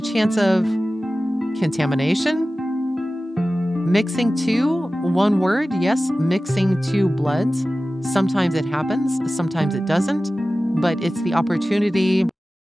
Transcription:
Already playing: G3 A#3 D4 G4
0.24 A3 A4
0.64 E4
1.03 C4
1.41 E4
1.80 C4
2.20 E4
2.58 C4
2.97 E4
3.37 F3 A4
3.75 D4
4.15 C4
4.53 D4
4.93 C4
5.32 D4
5.71 C4
6.09 D4
6.48 C3 G4
6.87 E4
7.26 C4
7.65 E4
8.05 C4
8.44 E4
8.83 C4
9.21 E4
9.60 G3 G4
9.99 D4
10.38 A#3
10.77 D4
11.16 A#3
11.55 D4
11.94 A#3

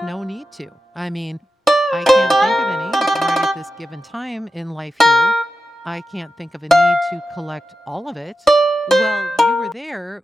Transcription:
Already playing: A#2
1.67 D5
1.92 C5
2.06 C3 C5
2.30 A#4
2.93 G4
3.01 G4
3.07 G4
3.15 G4
3.21 G4
3.28 G4
3.36 G4
3.43 G4
5.00 A#4
6.71 F5
8.47 D5
8.91 C5
9.39 A#4

